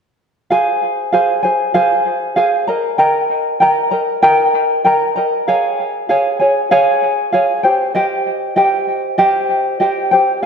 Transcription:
0.50 1.12 G#4 medium
0.50 1.12 C5 medium
0.50 1.11 F5 medium
0.50 1.13 G#5 medium
1.12 1.44 G#4 medium
1.12 1.43 C5 medium
1.12 1.44 F5 medium
1.12 1.42 G#5 medium
1.43 1.74 G#4 soft
1.43 1.74 C5 soft
1.43 1.74 G#5 soft
1.74 2.35 G#4 medium
1.74 2.36 C5 medium
1.74 2.35 F5 medium
1.74 2.37 G#5 medium
2.36 2.68 G#4 medium
2.36 2.68 C5 medium
2.36 2.68 F5 medium
2.36 2.67 G#5 medium
2.67 2.97 A#4 soft
2.67 2.98 D#5 soft
2.67 2.98 A#5 soft
2.98 3.60 A#4 medium
2.98 3.60 D#5 medium
2.98 3.59 G5 medium
2.98 3.61 A#5 medium
3.60 3.91 A#4 soft
3.60 3.90 D#5 medium
3.60 3.92 G5 medium
3.60 3.90 A#5 medium
3.91 4.22 A#4 soft
3.91 4.22 D#5 soft
3.91 4.23 A#5 soft
4.23 4.84 A#4 medium
4.23 4.84 D#5 medium
4.23 4.83 G5 medium
4.23 4.85 A#5 medium
4.84 5.16 A#4 medium
4.84 5.16 D#5 medium
4.84 5.16 G5 medium
4.84 5.15 A#5 medium
5.16 5.47 A#4 soft
5.16 5.47 D#5 soft
5.16 5.47 A#5 soft
5.48 6.08 G#4 medium
5.48 6.09 C#5 medium
5.48 6.08 F5 medium
5.48 6.09 G#5 medium
6.09 6.40 G#4 medium
6.09 6.40 C#5 medium
6.09 6.40 F5 medium
6.09 6.38 G#5 medium
6.39 6.70 G#4 soft
6.39 6.71 C#5 soft
6.39 6.71 G#5 soft
6.71 7.32 G#4 medium
6.71 7.33 C#5 medium
6.71 7.31 F5 medium
6.71 7.33 G#5 medium
7.32 7.64 G#4 medium
7.32 7.64 C#5 medium
7.32 7.64 F5 medium
7.32 7.63 G#5 medium
7.63 7.94 G4 soft
7.63 7.94 C5 soft
7.63 7.95 G5 soft
7.95 8.55 G4 medium
7.95 8.57 C5 medium
7.95 8.55 D#5 medium
7.95 8.56 G5 medium
8.56 9.17 G4 medium
8.56 9.19 C5 medium
8.56 9.17 D#5 medium
8.56 9.18 G5 medium
9.18 9.79 G4 medium
9.18 9.81 C5 medium
9.18 9.79 D#5 medium
9.18 9.81 G5 medium
9.80 10.12 G4 medium
9.80 10.11 C5 medium
9.80 10.11 D#5 medium
9.80 10.10 G5 medium
10.11 10.42 G4 soft
10.11 10.42 C5 soft
10.11 10.43 G5 soft

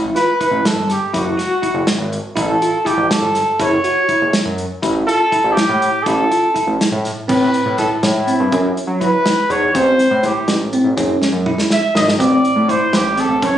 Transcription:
0.00 0.10 A1 loud
0.15 0.31 F4 medium
0.15 0.38 B4 medium
0.15 snare soft
0.15 closed hi-hat medium
0.41 0.71 E4 medium
0.41 0.68 B4 medium
0.41 kick medium
0.41 closed hi-hat soft
0.51 0.61 A1 medium
0.65 0.90 A4 medium
0.65 snare loud
0.65 closed hi-hat medium
0.76 0.96 G1 medium
0.90 1.13 G4 medium
0.90 snare soft
0.90 closed hi-hat medium
1.13 1.33 F#1 loud
1.13 1.29 E4 medium
1.13 2.09 F#4 medium
1.13 kick medium
1.13 closed hi-hat medium
1.37 1.53 F#4 medium
1.37 snare soft
1.37 closed hi-hat medium
1.62 1.93 E4 medium
1.62 kick medium
1.62 closed hi-hat soft
1.74 1.84 F#1 medium
1.87 snare medium
1.87 closed hi-hat medium
1.98 2.18 G#1 medium
2.13 closed hi-hat medium
2.36 2.57 A1 loud
2.36 2.51 E4 medium
2.36 kick medium
2.36 closed hi-hat medium
2.41 2.88 A4 medium
2.62 2.77 F4 medium
2.62 closed hi-hat medium
2.85 3.16 E4 medium
2.85 3.10 G4 medium
2.85 kick medium
2.85 closed hi-hat medium
2.97 3.07 A1 medium
3.11 3.62 A4 medium
3.11 snare medium
3.11 closed hi-hat medium
3.22 3.42 G1 medium
3.35 snare soft
3.35 closed hi-hat medium
3.59 3.79 F#1 loud
3.59 3.75 E4 medium
3.59 4.59 C#5 loud
3.59 kick medium
3.59 closed hi-hat medium
3.84 3.99 F#4 medium
3.84 closed hi-hat medium
4.08 4.39 E4 medium
4.08 kick medium
4.08 closed hi-hat soft
4.21 4.31 F#1 medium
4.33 snare loud
4.33 closed hi-hat medium
4.45 4.65 F#2 medium
4.58 closed hi-hat medium
4.82 5.03 A1 loud
4.82 4.98 E4 medium
4.82 kick medium
4.82 closed hi-hat medium
5.07 5.22 F4 medium
5.07 5.54 A4 medium
5.07 closed hi-hat medium
5.32 5.62 E4 medium
5.32 kick medium
5.32 closed hi-hat soft
5.44 5.54 A1 medium
5.52 6.05 G4 medium
5.57 snare loud
5.57 closed hi-hat medium
5.69 5.89 A2 medium
5.82 closed hi-hat medium
6.03 6.26 A1 loud
6.03 6.21 E4 medium
6.03 6.78 A4 medium
6.03 kick medium
6.03 closed hi-hat medium
6.31 6.46 F4 medium
6.31 closed hi-hat medium
6.55 6.85 E4 medium
6.55 kick medium
6.55 closed hi-hat medium
6.67 6.77 A1 medium
6.81 snare medium
6.81 closed hi-hat medium
6.92 7.12 A2 medium
7.05 snare soft
7.05 closed hi-hat medium
7.28 7.49 A2 loud
7.28 7.58 C4 medium
7.28 7.75 B4 medium
7.28 kick loud
7.28 crash medium
7.54 closed hi-hat medium
7.66 7.85 A2 medium
7.78 8.09 E4 medium
7.78 7.89 A4 medium
7.78 kick medium
7.78 snare soft
7.78 closed hi-hat soft
8.03 8.32 A2 medium
8.03 8.73 E4 medium
8.03 snare medium
8.03 closed hi-hat medium
8.27 8.42 C4 medium
8.27 closed hi-hat medium
8.40 8.50 G2 medium
8.52 8.72 F#2 loud
8.52 8.82 C#4 medium
8.52 kick loud
8.52 closed hi-hat medium
8.77 closed hi-hat medium
8.87 9.07 F#3 medium
9.00 9.31 E4 medium
9.00 9.53 B4 medium
9.00 kick medium
9.00 closed hi-hat soft
9.26 snare loud
9.26 closed hi-hat medium
9.50 9.69 E2 medium
9.50 9.65 D#4 medium
9.50 9.74 C#5 medium
9.50 closed hi-hat medium
9.75 9.94 A1 loud
9.75 10.05 C4 medium
9.75 10.27 C5 loud
9.75 kick loud
9.75 closed hi-hat medium
9.99 snare soft
9.99 closed hi-hat medium
10.11 10.31 A2 medium
10.23 10.53 E4 medium
10.23 10.49 G4 medium
10.23 kick medium
10.23 snare soft
10.23 closed hi-hat medium
10.48 10.78 A1 medium
10.48 snare loud
10.48 closed hi-hat medium
10.73 10.88 C4 medium
10.73 closed hi-hat medium
10.84 10.94 A1 loud
10.97 11.17 F#1 loud
10.97 11.27 C#4 medium
10.97 kick loud
10.97 closed hi-hat medium
11.22 snare medium
11.32 11.53 F#2 medium
11.46 11.76 E4 medium
11.46 mid tom medium
11.58 snare medium
11.70 11.95 E5 medium
11.70 snare medium
11.95 12.15 G#1 medium
11.95 12.10 D#4 medium
11.95 12.07 D#5 medium
11.95 snare medium
12.08 snare medium
12.19 12.39 A1 loud
12.19 12.49 C4 medium
12.19 12.71 D5 medium
12.19 kick loud
12.19 closed hi-hat medium
12.45 closed hi-hat medium
12.56 12.76 A2 medium
12.68 12.99 E4 medium
12.68 12.97 C5 medium
12.68 kick medium
12.68 closed hi-hat medium
12.93 13.23 A1 medium
12.93 13.22 G4 medium
12.93 snare loud
12.93 closed hi-hat medium
13.17 13.33 C4 medium
13.17 13.46 A4 medium
13.17 snare soft
13.17 closed hi-hat medium
13.29 13.39 A1 loud
13.42 13.58 F#1 loud
13.42 13.58 C#4 medium
13.42 13.58 C#5 medium
13.42 kick loud
13.42 closed hi-hat medium

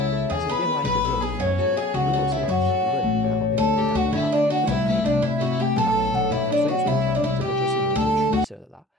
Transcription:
0.00 0.24 C#2 medium
0.00 0.35 C#3 medium
0.00 0.49 B3 soft
0.00 0.10 C#4 medium
0.00 0.27 E4 medium
0.00 0.50 E4 soft
0.00 0.11 F#4 soft
0.00 0.12 A4 medium
0.00 0.34 E5 loud
0.11 1.58 C#4 soft
0.11 1.59 F#4 soft
0.11 0.56 A4 medium
0.30 0.48 E2 medium
0.30 0.90 E3 medium
0.30 0.48 G#4 medium
0.30 0.52 G#4 medium
0.30 0.53 G#5 loud
0.49 0.66 B3 soft
0.49 0.67 E4 soft
0.49 0.67 G#4 medium
0.49 0.82 B4 loud
0.49 0.83 B4 medium
0.49 0.86 B5 loud
0.66 1.02 B3 soft
0.66 1.04 E4 soft
0.66 1.07 G#4 medium
0.83 1.33 B1 medium
0.83 1.44 B2 medium
0.83 1.22 B4 medium
0.83 1.03 B4 medium
0.83 1.25 B5 loud
1.02 1.21 B3 medium
1.02 1.21 E4 medium
1.02 1.22 A4 medium
1.07 1.22 G#4 medium
1.20 4.32 B3 medium
1.20 3.83 E4 soft
1.20 1.40 G#4 medium
1.20 1.66 G#4 medium
1.20 1.43 G#5 loud
1.38 1.56 F#2 medium
1.38 1.99 F#3 medium
1.38 1.60 C#4 medium
1.38 1.78 C#4 medium
1.38 1.79 C#5 loud
1.58 1.76 C#4 medium
1.58 1.78 F#4 medium
1.58 1.76 F#4 soft
1.58 1.77 A4 medium
1.76 2.13 C#4 medium
1.76 2.14 F#4 soft
1.76 1.96 G#4 medium
1.76 1.94 G#4 medium
1.76 2.14 A4 medium
1.76 1.97 G#5 loud
1.94 2.43 C#2 medium
1.94 2.54 C#3 medium
1.94 2.31 F#4 medium
1.94 2.12 F#4 medium
1.94 2.34 F#5 loud
2.13 2.31 C#4 medium
2.13 2.30 F#4 medium
2.13 2.31 F#4 medium
2.13 2.32 A4 medium
2.31 2.68 C#4 soft
2.31 2.48 E4 medium
2.31 2.44 E4 medium
2.31 2.68 F#4 soft
2.31 2.69 A4 soft
2.31 2.49 E5 loud
2.43 2.51 G#4 soft
2.48 2.66 F#2 loud
2.48 3.09 F#3 medium
2.48 3.37 F#4 medium
2.48 3.41 F#4 medium
2.48 3.37 F#5 loud
2.68 2.85 C#4 soft
2.68 2.86 F#4 soft
2.68 2.87 A4 medium
2.85 3.65 C#4 medium
2.85 3.29 F#4 soft
2.85 3.24 A4 medium
3.03 3.52 A1 medium
3.03 3.77 A3 medium
3.23 3.40 G4 medium
3.23 3.40 A4 soft
3.23 3.41 C#5 medium
3.40 4.01 G4 soft
3.40 4.12 A4 soft
3.40 3.65 C#5 medium
3.58 3.91 D2 loud
3.58 4.73 D3 medium
3.58 3.79 A4 medium
3.58 3.95 A4 loud
3.58 3.98 A5 loud
3.78 4.50 A3 medium
3.78 3.96 G4 medium
3.95 4.11 D2 medium
3.95 4.12 F#4 medium
3.95 4.14 F#4 medium
3.95 4.33 F#4 medium
3.95 4.14 F#5 medium
4.12 4.61 D3 loud
4.12 4.31 E4 medium
4.12 6.32 A4 medium
4.12 4.37 E5 loud
4.32 4.48 D4 medium
4.32 4.50 D4 medium
4.32 6.32 F#4 medium
4.32 4.53 D5 medium
4.49 4.87 A3 medium
4.49 4.66 F#4 medium
4.49 4.67 F#4 medium
4.49 4.69 F#5 loud
4.67 5.00 C2 loud
4.67 5.82 C3 medium
4.67 4.86 E4 medium
4.67 5.02 E4 loud
4.67 5.07 E5 loud
4.87 5.59 A3 medium
4.87 5.06 E4 medium
5.04 5.20 C2 medium
5.04 5.41 C4 medium
5.04 5.24 D4 medium
5.04 5.23 D4 medium
5.04 5.23 D5 medium
5.22 5.71 C3 medium
5.22 7.22 E4 medium
5.22 5.41 E4 medium
5.22 5.36 E4 medium
5.22 5.63 E5 loud
5.37 5.48 E4 medium
5.37 5.58 F#4 medium
5.41 5.82 C4 medium
5.49 5.63 E4 medium
5.59 8.15 A3 medium
5.59 5.76 G4 medium
5.59 5.77 G4 medium
5.59 5.79 G5 loud
5.76 6.10 B1 loud
5.76 6.92 B2 medium
5.76 6.33 A4 medium
5.76 6.28 A4 loud
5.76 6.16 A5 loud
5.96 6.68 F#3 medium
6.14 6.30 B1 medium
6.14 6.51 D4 medium
6.14 6.34 F#5 loud
6.31 6.80 B2 medium
6.31 6.52 E4 medium
6.31 6.50 E4 medium
6.31 7.12 F#4 medium
6.31 6.52 E5 loud
6.51 6.70 D4 medium
6.51 8.44 D4 medium
6.51 6.68 D4 medium
6.51 6.72 D5 medium
6.68 6.91 F#3 soft
6.68 6.87 F#4 medium
6.68 6.89 F#4 medium
6.68 6.90 F#5 loud
6.86 7.19 C2 loud
6.86 8.01 C3 medium
6.86 7.13 E4 loud
6.86 7.15 E4 medium
6.86 7.18 E5 loud
7.06 7.77 G3 medium
7.15 7.23 D4 medium
7.15 7.26 D4 medium
7.15 7.27 D5 medium
7.23 7.39 C2 medium
7.23 7.59 E4 medium
7.23 7.41 E4 medium
7.23 7.42 E5 loud
7.40 7.89 C3 medium
7.40 8.40 G4 medium
7.40 7.92 G4 medium
7.40 7.90 G4 loud
7.40 8.00 G5 loud
7.60 8.44 E4 medium
7.78 8.01 G3 soft
7.90 7.97 G4 medium
7.95 8.29 D2 loud
7.95 8.44 D3 medium
7.95 8.30 A4 loud
7.95 8.34 A4 medium
7.95 8.34 A5 loud
8.15 8.44 A3 medium
8.33 8.44 D2 medium
8.33 8.44 F#4 medium
8.33 8.44 F#5 medium

